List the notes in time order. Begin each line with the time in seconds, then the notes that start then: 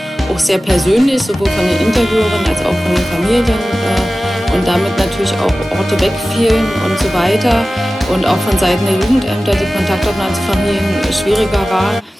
Already playing: C3 D#3 G3 A#3 D#4 A#4 D#5 F5 C6
0.18 C2 C3 D#3 G3 A#3 D#4 G4 C5 G5, kick, snare
0.68 C2 C3 D#3 G3 A#3 D#4 G4 C5 G5, kick, snare, crash
0.96 snare
1.20 mid tom
1.34 floor tom
1.44 F1 D#3 F3 G#3 C4 D#4 F4 G#4 C5 D#5 F5 C6, kick, crash
1.59 muted clean electric guitar stroke, closed hi-hat
1.71 F2 G#3 D#4 F4 C5, open hi-hat
1.84 G#3 D#4 F4 C5, closed hi-hat
1.95 F1 D#3 F3 G#3 C4 F4, muted clean electric guitar stroke, kick, snare, clap, tambourine
2.10 muted clean electric guitar stroke, closed hi-hat
2.20 F2 D#3 F3 G#3 C4 D#4 F4 C5, open hi-hat
2.34 muted clean electric guitar stroke, closed hi-hat
2.45 F1 G#3 D#4 F4 C5, kick, closed hi-hat
2.59 D#3 F3 G#3 C4 F4, muted clean electric guitar stroke, closed hi-hat
2.71 F2, muted clean electric guitar stroke, open hi-hat
2.85 G#3 D#4 F4 C5, closed hi-hat
2.96 F1, muted clean electric guitar stroke, kick, snare, clap, tambourine
3.10 D#3 F3 G#3 C4 D#4 F4 C5, closed hi-hat
3.21 G1 F3 G3 G#3 A#3 C4 D4 G4 A#4 D5 G5 D6, open hi-hat
3.28 A#3
3.36 muted clean electric guitar stroke, closed hi-hat
3.47 A#3 F4 G4 D5, kick, closed hi-hat
3.61 muted clean electric guitar stroke, closed hi-hat
3.72 G2 A#3 F4 G4 F5, open hi-hat
3.87 A#3 F4 G4 F5, closed hi-hat
3.97 G1 F3 G3 A#3 D4 G4, muted clean electric guitar stroke, kick, snare, clap, tambourine
4.11 muted clean electric guitar stroke, closed hi-hat
4.22 G2 F3 G3 A#3 D4 F4 G4 D5, open hi-hat
4.37 muted clean electric guitar stroke, closed hi-hat
4.47 G1 A#3 F4 G4 D5, kick, closed hi-hat
4.62 F3 G3 A#3 D4 G4, muted clean electric guitar stroke, closed hi-hat
4.74 G2 A#3, muted clean electric guitar stroke, open hi-hat
4.88 A#3 F4 G4 D5, closed hi-hat
4.98 G1, muted clean electric guitar stroke, kick, snare, clap, tambourine
5.13 F3 G3 A#3 D4 G4, muted clean electric guitar stroke, closed hi-hat
5.24 G2 A#3 F4 G4 D5, open hi-hat
5.38 muted clean electric guitar stroke, closed hi-hat
5.48 G1 D#3 G3 A#3 D4 D#4 F#4 G4 A#4 D5 D#5, kick, closed hi-hat
5.56 G4
5.62 muted clean electric guitar stroke, closed hi-hat
5.74 G2 D4 G4 A#4 D5, open hi-hat
5.89 D4 G4 A#4 D5, closed hi-hat
5.98 G1 D#3 G3 A#3 D4 G4, muted clean electric guitar stroke, kick, snare, clap, tambourine
6.13 muted clean electric guitar stroke, closed hi-hat
6.23 G2 D#3 G3 A#3 D4 G4 A#4 D5, open hi-hat
6.39 muted clean electric guitar stroke, closed hi-hat
6.50 G1 D4 G4 A#4 D5, kick, closed hi-hat
6.63 D3 D#3 G3 A#3 F4, muted clean electric guitar stroke, closed hi-hat
6.70 G4
6.75 G2, muted clean electric guitar stroke, open hi-hat
6.90 D4 G4 A#4 D5, closed hi-hat
7.00 G1 D#4, muted clean electric guitar stroke, kick, snare, clap, tambourine
7.13 D#3 G3 A#3 D4 G4 A#4 D5, closed hi-hat
7.24 G#2 G#3 C4 D#4 G4 G#4 C5 D#5 F5 D#6, muted clean electric guitar stroke, open hi-hat
7.40 muted clean electric guitar stroke, closed hi-hat
7.51 C4 D#4 G4 C5 D#5, kick, closed hi-hat
7.65 muted clean electric guitar stroke, closed hi-hat
7.76 G#2 D#4 G4 C5 F5, open hi-hat
7.90 D#4 G4 C5 F5, closed hi-hat
8.01 G#1 G3 G#3 C4 D#4 G#4, muted clean electric guitar stroke, kick, snare, clap, tambourine
8.15 muted clean electric guitar stroke, closed hi-hat
8.26 G#2 G3 G#3 C4 D#4 G4 G#4 C5 D#5, open hi-hat
8.41 muted clean electric guitar stroke, closed hi-hat
8.52 G#1 D#4 G4 C5 D#5, kick, closed hi-hat
8.65 G#3 C4 D#4 G4 G#4, muted clean electric guitar stroke, closed hi-hat
8.76 G#2, muted clean electric guitar stroke, open hi-hat
8.90 D#4 G4 C5 D#5, closed hi-hat
9.02 G#1, kick, snare, clap, tambourine
9.16 G3 G#3 C4 D#4 G#4, muted clean electric guitar stroke, closed hi-hat
9.27 G#2 D#4 G4 C5 D#5, open hi-hat
9.41 muted clean electric guitar stroke, closed hi-hat
9.52 F1 F3 G#3 C4 D#4 F4 G#4 D#5 F5, kick, closed hi-hat
9.66 muted clean electric guitar stroke, closed hi-hat
9.77 F2 C4 F4 G#4 D#5, open hi-hat
9.91 C4 F4 G#4 D#5, closed hi-hat
10.03 F1 F3 G#3 C4 F4, muted clean electric guitar stroke, kick, snare, clap, tambourine
10.17 muted clean electric guitar stroke, closed hi-hat
10.28 F2 F3 G#3 C4 D#4 F4 G#4 D#5, open hi-hat
10.41 muted clean electric guitar stroke, closed hi-hat
10.52 F1 C4 D#4 F4 G#4 D#5, kick, closed hi-hat
10.67 F3 G#3 C4 D#4 G#4, muted clean electric guitar stroke, closed hi-hat
10.78 F2, muted clean electric guitar stroke, open hi-hat
10.91 C4 F4 G#4 D#5, closed hi-hat
11.03 F1, muted clean electric guitar stroke, kick, snare, clap, tambourine
11.17 F3 G#3 C4 D#4 F4 G#4 D#5, closed hi-hat
11.28 G1 F3 G3 A#3 C4 D4 F4 G4 A#4 D5 G5 D6, muted clean electric guitar stroke, open hi-hat
11.36 G4
11.42 muted clean electric guitar stroke, closed hi-hat
11.54 A#3 F4 G4 D5, kick, closed hi-hat
11.68 muted clean electric guitar stroke, closed hi-hat
11.78 G2 A#3 F4 G4 F5, open hi-hat
11.93 A#3 F4 G4 F5, closed hi-hat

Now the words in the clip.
auch sehr persönlich, sowohl von den Interviewerinnen als auch von den Familien äh, und damit natürlich auch Orte wegfielen und so weiter und auch von Seiten der Jugendämter die Kontaktaufnahme zu Familien schwieriger war.